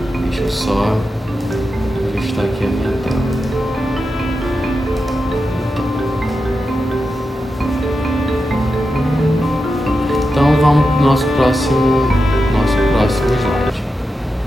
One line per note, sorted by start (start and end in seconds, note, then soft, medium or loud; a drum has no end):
0.00 0.79 F1 medium
0.00 0.11 F4 medium
0.15 0.34 C4 medium
0.38 0.56 A4 medium
0.61 0.79 C4 medium
0.82 3.02 A1 medium
0.82 1.20 A4 medium
1.28 1.46 D4 medium
1.51 1.69 G4 medium
1.73 1.91 A3 medium
1.96 2.14 G4 medium
2.18 2.36 C4 medium
2.40 2.58 G4 medium
2.62 2.81 C4 medium
2.85 3.03 G4 medium
3.00 3.09 B3 medium
3.07 5.28 F1 medium
3.07 3.52 A3 medium
3.07 3.44 C4 medium
3.52 3.78 C4 medium
3.52 3.70 A4 medium
3.75 3.93 C4 medium
3.75 4.00 D4 medium
3.97 4.15 E4 medium
3.97 4.41 E4 medium
4.20 4.38 C4 medium
4.42 4.84 D4 medium
4.42 4.60 F4 medium
4.64 4.83 C4 medium
4.86 5.35 C4 medium
4.86 5.05 A4 medium
5.09 5.27 C4 medium
5.32 7.11 A1 medium
5.32 5.79 D4 medium
5.32 5.68 A4 medium
5.77 6.26 C4 medium
5.77 5.95 D4 medium
5.99 6.18 G4 medium
6.22 6.41 A3 medium
6.22 6.70 B3 medium
6.45 6.64 G4 medium
6.68 6.87 C4 medium
6.68 7.15 C4 medium
6.91 7.10 G4 medium
7.60 9.83 D2 medium
7.60 7.79 C4 medium
7.60 8.53 D4 medium
7.60 frame drum soft
7.83 8.02 A4 medium
7.83 frame drum soft
8.05 8.24 C4 medium
8.28 8.47 A4 medium
8.51 8.70 A3 medium
8.51 8.98 C4 medium
8.51 frame drum soft
8.73 8.92 A4 medium
8.96 9.21 B3 medium
8.96 9.15 C4 medium
9.19 9.42 A3 medium
9.19 9.38 A4 medium
9.19 frame drum soft
9.41 9.63 C4 medium
9.41 9.60 D4 medium
9.64 9.87 B3 medium
9.64 9.83 F4 medium
9.86 12.06 D2 medium
9.86 10.09 C4 medium
9.86 10.05 D4 medium
9.86 frame drum medium
10.09 10.30 C4 medium
10.09 10.28 A4 medium
10.09 frame drum soft
10.30 10.50 C4 medium
10.30 10.72 D4 medium
10.54 10.90 A4 medium
10.76 11.18 C4 medium
10.76 frame drum soft
10.99 11.17 C4 medium
11.20 11.56 D4 medium
11.20 11.39 A4 medium
11.43 11.61 C4 medium
11.43 frame drum soft
11.59 11.68 D4 medium
11.65 12.05 C4 medium
11.65 12.02 A4 medium
12.03 12.12 F4 medium
12.10 13.70 G1 medium
12.10 12.29 B3 medium
12.10 12.54 E4 medium
12.10 frame drum medium
12.33 12.51 G4 medium
12.33 frame drum soft
12.55 12.74 B3 medium
12.55 13.02 D4 loud
12.78 12.96 G4 medium
13.00 13.70 B3 loud
13.00 13.19 B3 medium
13.00 frame drum medium
13.23 13.41 G4 medium
13.45 13.63 B3 medium